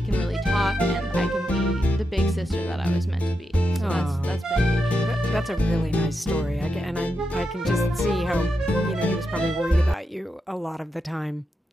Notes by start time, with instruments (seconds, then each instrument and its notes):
0.11 upright bass A1, steel-string acoustic guitar D3 A3 C4 F#4 A4
0.33 accordion E5
0.44 upright bass G1, steel-string acoustic guitar D3 F3 A#3 D4 G4, accordion G5
0.79 steel-string acoustic guitar D3 F3 A#3 D4 G4, accordion F5
1.00 accordion D5
1.13 steel-string acoustic guitar D3 F3 A#3 D4 G4, accordion C5
1.48 upright bass C2, steel-string acoustic guitar C3 G3 A#3 E4 G4, accordion A#4
1.82 upright bass D2, steel-string acoustic guitar C3 G3 A#3 E4 G4
2.17 upright bass E2, steel-string acoustic guitar C3 G3 A#3 E4 G4
2.50 upright bass F2, steel-string acoustic guitar F3 C4 E4 A4
2.85 steel-string acoustic guitar F3 C4 E4 A4
3.20 steel-string acoustic guitar F3 C4 E4 A4
3.53 upright bass F2, steel-string acoustic guitar F3 C4 D#4 A4
3.90 steel-string acoustic guitar F3 C4 D#4 A4
4.23 steel-string acoustic guitar F3 C4 D#4 A4
4.43 accordion F5
4.56 upright bass A#1, steel-string acoustic guitar D3 F3 A#3 D4 G4, accordion G5
4.77 accordion D5
4.91 steel-string acoustic guitar D3 F3 A#3 D4 G4
5.24 steel-string acoustic guitar D3 F3 A#3 D4 G4
5.57 upright bass A1, steel-string acoustic guitar C#3 E3 A3 C#4 G4
5.93 steel-string acoustic guitar C#3 E3 A3 C#4 G4
6.26 upright bass C2, steel-string acoustic guitar C3 G3 A#3 E4 G4
6.60 upright bass F1, steel-string acoustic guitar F3 C4 E4 A4
6.95 steel-string acoustic guitar F3 C4 E4 A4
7.18 accordion G#4
7.30 steel-string acoustic guitar F3 C4 E4 A4, accordion A4
7.54 accordion A#4
7.65 upright bass A#1, steel-string acoustic guitar F3 G#3 D4 F4 A#4, accordion C5
7.88 accordion F4
7.98 upright bass C2, steel-string acoustic guitar F3 G#3 D4 F4 A#4
8.03 accordion G#4
8.23 accordion C5
8.32 upright bass A#1, steel-string acoustic guitar F3 G#3 D4 F4 A#4
8.37 accordion D5
8.59 accordion C#5
8.68 upright bass A1, steel-string acoustic guitar E3 G3 C4 E4 A4
8.72 accordion C5
8.94 accordion E5
9.01 steel-string acoustic guitar E3 G3 C4 E4 A4
9.06 accordion D5
9.26 accordion D#5
9.35 steel-string acoustic guitar E3 G3 C4 E4 A4, accordion E5
9.59 accordion C5
9.71 upright bass D2, steel-string acoustic guitar D3 A3 C4 F#4 A4, accordion D5